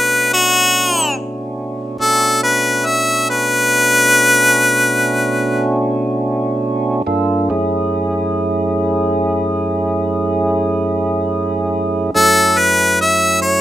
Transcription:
Already playing: B2 A3 C#4 D4 F#4 B4
0.34 F#4
2.00 B2 A3 C#4 D4 F#4 A4
2.44 B4
2.86 E5
3.30 B4
7.07 G2 A#3 D4 F4 A4
7.50 F#2 A3 C#4 E4 G#4
12.15 F#2 F#3 A3 C#4 E4 A4
12.59 B4
13.01 E5
13.42 C#5

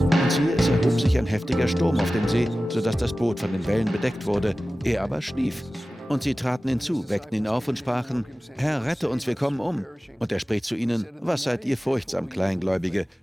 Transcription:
Already playing: E3 C4 D4 A4
0.12 snare, closed hi-hat
0.36 closed hi-hat
0.58 A#1 E3 C4 D4 A4, snare, closed hi-hat
0.82 A#2, closed hi-hat
1.06 kick, closed hi-hat
1.30 closed hi-hat
1.52 F2 E3 C4 D4 A4, closed hi-hat
1.77 closed hi-hat
2.00 snare, closed hi-hat
2.23 A#1 E3 C4 D4 A4, closed hi-hat
2.46 A#2, closed hi-hat
2.70 closed hi-hat
2.93 F1 F3 A3 D4 G4, kick, closed hi-hat
3.17 closed hi-hat
3.40 snare, closed hi-hat
3.64 D2 F3 A3 D4 G4, closed hi-hat
3.87 snare, closed hi-hat
4.11 closed hi-hat
4.33 F1 F3 A3 D4 G4, closed hi-hat
4.58 F2, closed hi-hat
4.81 C2, kick, closed hi-hat
5.05 closed hi-hat
5.27 F1 F3 A3 D4 G4, closed hi-hat
5.52 F1, closed hi-hat
5.75 snare, closed hi-hat
5.98 F3 A3 D4 G4, closed hi-hat
6.21 kick, closed hi-hat
6.45 closed hi-hat
6.68 A#1 E3 C4 D4 A4, kick, closed hi-hat
6.92 closed hi-hat
7.15 closed hi-hat
7.39 F1 E3 C4 D4 A4, closed hi-hat
7.61 snare, closed hi-hat
7.86 closed hi-hat
8.08 A#1 E3 C4 D4 A4, snare, closed hi-hat
8.33 A#2, closed hi-hat
8.56 kick, closed hi-hat
8.80 closed hi-hat
9.02 E3 C4 D4 A4, kick, closed hi-hat
9.26 muted fingered electric bass stroke, closed hi-hat
9.49 F1, snare, closed hi-hat
9.73 E3 C4 D4 A4, closed hi-hat
9.96 closed hi-hat
10.20 A#2, closed hi-hat

